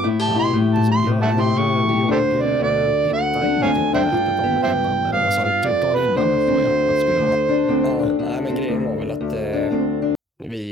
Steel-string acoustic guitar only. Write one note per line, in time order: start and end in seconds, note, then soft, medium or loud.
0.04 0.52 A2 medium
0.04 0.20 E4 medium
0.20 1.37 G4 medium
0.36 1.55 E4 medium
0.53 1.05 A2 medium
1.06 1.55 A2 medium
1.38 1.88 G4 medium
1.57 2.08 A2 medium
1.57 2.06 E4 medium
1.89 2.06 G4 medium
2.07 2.58 D2 medium
2.07 3.41 D4 medium
2.40 3.61 C4 medium
2.60 3.09 D2 medium
3.10 3.60 D2 medium
3.42 3.92 D4 medium
3.61 4.11 D2 medium
3.61 4.10 C4 medium
3.93 4.12 D4 medium
4.12 4.61 G2 medium
4.12 5.43 F4 medium
4.44 6.13 B3 medium
4.62 5.11 G2 medium
5.13 5.64 G2 medium
5.44 6.13 F4 medium
5.66 5.95 F2 medium
5.96 6.15 E2 medium
6.15 6.66 D2 medium
6.15 7.49 D4 medium
6.47 7.67 C4 medium
6.66 7.18 D2 medium
7.18 7.67 D2 medium
7.49 7.99 D4 medium
7.68 8.18 D2 medium
7.68 8.17 C4 medium
7.99 8.19 D4 medium
8.19 8.67 D2 medium
8.19 9.53 D4 medium
8.50 9.71 C4 medium
8.68 9.19 D2 medium
9.21 9.69 D2 medium
9.53 10.02 D4 medium
9.71 10.15 D2 medium
9.71 10.15 C4 medium
10.02 10.15 D4 medium